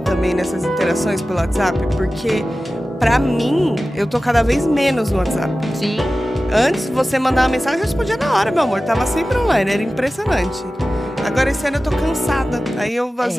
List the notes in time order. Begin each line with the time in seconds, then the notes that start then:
0.05 E2 E3 G3 D4 F#4 C#5, kick, closed hi-hat
0.42 closed hi-hat, muted conga
0.62 B4, high conga
0.79 E2 G#3 D4 F#4, snare, closed hi-hat, muted conga
1.00 high conga
1.17 B1, closed hi-hat, low conga
1.36 B1, kick, closed hi-hat, low conga
1.53 A1 D3 G3 B3 D4 F#4, closed hi-hat, muted conga
1.76 kick
1.90 kick, closed hi-hat, muted conga, high conga
2.11 snare, closed hi-hat
2.27 F#1 A#2 C#3 E3 F#3 C#4 E4, snare, closed hi-hat, muted conga, high conga
2.65 A#1, closed hi-hat
3.02 B1 D3 A3 B3 C#4, kick, closed hi-hat, muted conga
3.39 closed hi-hat, muted conga
3.59 high conga
3.77 snare, closed hi-hat
3.97 high conga
4.14 C#2, closed hi-hat, low conga
4.34 C#2, kick, low conga
4.50 D2 D3 E3 F#3 C#4 E4, closed hi-hat, muted conga
4.87 C#2, closed hi-hat, high conga
5.08 C#2, kick, snare
5.24 B1 B2 C3 D#3 A3 C4 D#4, snare, closed hi-hat, muted conga, high conga
5.62 A#1, snare, open hi-hat
5.83 snare, closed hi-hat
5.98 B1 F#3 B3 C#4 D4 A4, kick, closed hi-hat, crash
6.35 kick, closed hi-hat
6.56 high conga
6.74 snare, closed hi-hat
6.93 high conga
7.10 A1, closed hi-hat, low conga
7.30 A1 F#3 B3 C#4 D4 E4, kick, low conga
7.47 closed hi-hat, muted conga
7.83 C#2, kick, closed hi-hat, high conga
8.05 snare
8.21 B4 D5, snare, closed hi-hat, muted conga, high conga
8.42 B1 C#5 E5, snare, low conga
8.58 G#1 D5 F#5, snare, open hi-hat
8.80 B4 D5
8.95 A1 G3 B3 C#4 F#4 A4, kick, closed hi-hat, muted conga
9.31 A1, kick, closed hi-hat, muted conga
9.52 high conga
9.70 B1, snare, closed hi-hat
9.90 high conga
10.06 closed hi-hat, muted conga, low conga
10.25 G3 B3 C#4 F#4 A4, kick, low conga
10.44 closed hi-hat
10.79 B1 G3 B3 C#4 F#4 A4, kick, closed hi-hat, high conga
11.02 snare
11.16 C2 G3 C4 D4 D#4 A#4, snare, closed hi-hat, high conga
11.37 C2, kick, snare, low conga
11.54 snare, open hi-hat
11.75 A#1, kick
11.90 B1 F#3 B3 C#4 D4 A4, kick, closed hi-hat, muted conga
12.27 kick, closed hi-hat, muted conga
12.48 high conga
12.66 snare, closed hi-hat
12.85 high conga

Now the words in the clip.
também nessas interações pelo WhatsApp? Porque, pra mim, eu tô cada vez menos no WhatsApp. Sim. Antes, você mandar uma mensagem, eu respondia na hora, meu amor. Tava sempre online, era impressionante. Agora, esse ano eu tô cansada. Aí eu, às É.